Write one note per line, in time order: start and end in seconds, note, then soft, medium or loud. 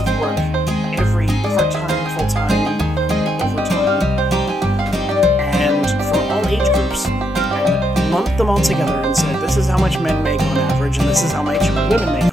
0.00 0.14 G#1 medium
0.00 0.34 G#2 medium
0.00 0.37 C4 medium
0.00 0.23 G#4 medium
0.06 0.35 G#3 medium
0.06 0.36 C4 medium
0.06 0.36 D#4 medium
0.06 0.36 G#4 medium
0.06 0.54 C5 medium
0.06 0.22 G5 medium
0.23 0.67 G#4 medium
0.23 0.64 D#5 medium
0.36 0.75 D#2 medium
0.36 0.95 D#3 medium
0.36 0.84 C4 medium
0.54 1.58 C5 medium
0.67 0.96 G#3 medium
0.67 0.96 C4 loud
0.67 0.97 D#4 loud
0.67 0.98 G#4 medium
0.67 0.97 G#4 loud
0.84 2.19 C4 medium
0.97 1.36 G#1 medium
0.97 1.56 G#2 medium
0.97 1.28 G#4 medium
0.97 1.41 C5 medium
1.28 1.44 G#3 medium
1.28 1.44 C4 medium
1.28 1.45 D#4 medium
1.28 1.43 G#4 medium
1.28 1.42 G#4 loud
1.44 1.59 D#4 medium
1.44 1.58 G#4 medium
1.44 1.73 G#4 medium
1.44 1.57 D5 loud
1.58 1.97 D#2 medium
1.58 2.17 D#3 loud
1.58 1.88 C5 medium
1.58 1.74 D#5 medium
1.74 2.04 G#4 medium
1.74 1.88 E5 medium
1.88 2.18 G#3 medium
1.88 2.18 C4 loud
1.88 2.18 D#4 loud
1.88 2.19 G#4 loud
1.88 2.49 C5 medium
1.88 2.05 F5 loud
2.05 2.34 G#4 medium
2.05 2.19 G5 loud
2.19 2.57 G#1 medium
2.19 2.77 G#2 medium
2.19 3.27 C4 medium
2.19 2.36 G#5 loud
2.36 2.65 G#4 medium
2.36 2.50 F5 medium
2.49 2.65 G#3 medium
2.49 2.65 C4 loud
2.49 2.66 D#4 loud
2.49 2.64 G#4 loud
2.49 2.96 C5 medium
2.49 2.66 D#5 medium
2.65 2.80 D#4 soft
2.65 2.79 G#4 medium
2.65 2.79 G5 medium
2.79 3.18 D#2 medium
2.79 3.38 D#3 loud
2.79 3.09 G#4 medium
2.79 2.96 G#5 loud
2.97 3.71 C5 medium
2.97 3.10 C5 medium
3.09 3.25 G#3 medium
3.09 3.26 C4 loud
3.09 3.26 D#4 loud
3.09 3.41 G#4 medium
3.09 3.25 G#4 loud
3.09 3.26 D#5 medium
3.26 3.41 C4 medium
3.26 3.41 D#4 soft
3.26 3.40 G#4 medium
3.26 3.40 G#5 loud
3.39 3.79 G1 loud
3.39 3.98 G2 medium
3.39 4.48 C4 medium
3.39 3.57 G5 loud
3.57 3.87 G4 medium
3.57 3.70 D#5 loud
3.70 3.99 G3 medium
3.70 4.00 C4 loud
3.70 4.00 D#4 medium
3.70 4.01 G4 loud
3.70 4.17 C5 medium
3.70 3.87 D5 medium
3.87 4.02 G4 medium
3.87 4.01 F5 loud
4.00 4.40 C2 medium
4.00 4.30 G3 medium
4.00 4.32 G4 medium
4.00 4.18 D#5 medium
4.18 5.22 C5 medium
4.18 4.31 G5 loud
4.31 4.47 G3 loud
4.31 4.48 C4 medium
4.31 4.48 D#4 loud
4.31 4.61 G4 medium
4.31 4.46 G4 loud
4.31 4.48 A#5 loud
4.47 4.78 C4 medium
4.47 4.62 D#4 soft
4.47 4.61 G4 medium
4.47 4.62 G#5 medium
4.62 5.01 G1 medium
4.62 5.20 G2 medium
4.62 4.92 G4 medium
4.62 4.79 G5 medium
4.79 5.83 C4 medium
4.79 4.92 F5 loud
4.92 5.08 G3 medium
4.92 5.09 C4 medium
4.92 5.09 D#4 medium
4.92 5.09 G4 medium
4.92 5.08 G4 loud
4.92 5.09 D#5 medium
5.09 5.23 D#4 medium
5.09 5.39 G4 medium
5.09 5.22 G4 medium
5.09 5.38 D5 loud
5.23 5.61 C2 medium
5.23 5.51 G3 loud
5.23 5.52 C5 medium
5.39 5.69 G4 medium
5.52 5.82 G3 medium
5.52 5.82 C4 medium
5.52 5.83 D#4 loud
5.52 5.83 G4 loud
5.52 6.13 C5 medium
5.52 5.70 D5 medium
5.69 5.99 G4 medium
5.69 5.83 B4 medium
5.83 6.22 G1 medium
5.83 6.42 G2 medium
5.83 6.43 C4 medium
5.83 6.00 C5 medium
5.99 6.29 G4 medium
5.99 6.13 D5 loud
6.13 6.43 G3 medium
6.13 6.43 C4 loud
6.13 6.43 D#4 loud
6.13 6.44 G4 loud
6.13 6.59 C5 medium
6.13 6.30 D#5 medium
6.30 6.73 G4 medium
6.30 6.44 E5 loud
6.43 6.82 C2 medium
6.43 6.73 G3 loud
6.43 6.90 C4 medium
6.43 6.60 D#5 medium
6.60 7.35 C5 medium
6.60 6.74 D5 loud
6.74 7.03 G3 medium
6.74 7.04 C4 medium
6.74 7.04 D#4 loud
6.74 7.18 G4 medium
6.74 7.04 G4 loud
6.74 6.90 C5 medium
6.90 7.04 C4 medium
6.90 7.04 A#4 loud
7.05 7.43 G1 loud
7.05 7.63 G2 medium
7.05 7.48 C4 medium
7.05 7.36 C5 medium
7.21 7.50 G4 medium
7.35 7.64 G3 loud
7.35 7.65 C4 loud
7.35 7.65 D#4 loud
7.35 7.65 G4 loud
7.35 7.79 C5 medium
7.35 7.51 F5 loud
7.51 7.64 G4 medium
7.51 7.66 D5 loud
7.65 8.04 C2 medium
7.65 7.95 G3 medium
7.65 7.95 G4 medium
7.65 8.09 D#5 medium
7.82 8.23 C5 medium
7.96 8.12 G3 loud
7.96 8.12 C4 loud
7.96 8.12 D#4 loud
7.96 8.26 G4 medium
7.96 8.11 G4 loud
8.12 8.26 C4 medium
8.12 8.26 D#4 medium
8.12 8.25 G4 medium
8.26 8.64 C2 medium
8.26 8.84 C3 medium
8.26 9.66 G3 medium
8.56 8.85 D#3 medium
8.56 8.86 G3 medium
8.56 9.47 C4 medium
8.56 8.86 C4 loud
8.56 8.86 G4 medium
8.56 8.85 C5 medium
8.73 8.87 G4 medium
8.87 9.25 G1 medium
8.87 9.45 G2 medium
8.87 9.17 G4 medium
8.87 9.03 D#5 medium
9.04 10.25 C5 medium
9.17 9.33 D#3 medium
9.17 9.33 G3 medium
9.17 9.34 C4 medium
9.17 9.34 G4 medium
9.17 9.32 G4 loud
9.34 9.48 C4 medium
9.34 9.47 G4 medium
9.34 9.95 G4 medium
9.47 9.86 C2 loud
9.47 10.06 C3 medium
9.47 9.77 C4 medium
9.77 9.93 D#3 medium
9.77 9.94 G3 loud
9.77 10.22 C4 medium
9.77 9.94 C4 medium
9.77 9.93 G4 medium
9.77 10.06 C5 medium
9.94 10.09 C4 soft
9.94 10.07 G4 medium
9.94 10.08 G4 medium
10.08 10.46 G1 medium
10.08 10.66 G2 medium
10.08 10.52 G4 medium
10.08 10.18 D#5 medium
10.25 10.54 C5 medium
10.39 10.68 D#3 medium
10.39 10.68 G3 medium
10.39 10.68 C4 medium
10.39 10.68 C4 loud
10.39 10.69 G4 loud
10.55 10.97 C5 medium
10.69 11.07 C2 loud
10.69 11.27 C3 medium
10.69 11.13 C4 medium
10.99 11.28 D#3 medium
10.99 11.29 G3 medium
10.99 11.29 C4 loud
10.99 11.28 G4 medium
10.99 11.29 G4 loud
10.99 11.16 D5 medium
11.16 11.45 C4 medium
11.16 11.30 B4 medium
11.29 11.55 G1 medium
11.29 11.88 G2 medium
11.29 11.60 G4 medium
11.29 11.46 C5 medium
11.46 11.88 C4 medium
11.46 11.60 D5 medium
11.60 11.86 G#1 medium
11.60 11.89 D#3 medium
11.60 11.90 G3 loud
11.60 11.90 C4 medium
11.60 11.91 G4 medium
11.60 11.90 G4 loud
11.60 11.76 D#5 medium
11.76 11.91 C5 medium
11.76 11.90 E5 loud
11.90 12.29 A#1 medium
11.90 12.29 A#2 medium
11.90 11.98 C4 medium
11.90 12.06 F5 medium
11.98 12.20 D4 medium
12.07 12.29 F4 medium
12.07 12.21 D#5 medium
12.21 12.29 F3 medium
12.21 12.29 A#3 medium
12.21 12.29 D4 medium
12.21 12.29 F4 loud
12.21 12.29 D5 medium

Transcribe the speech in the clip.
of work, every part-time, full-time, overtime, and from all age groups and lumped them all together and said this is how much men make on average and this is how much women make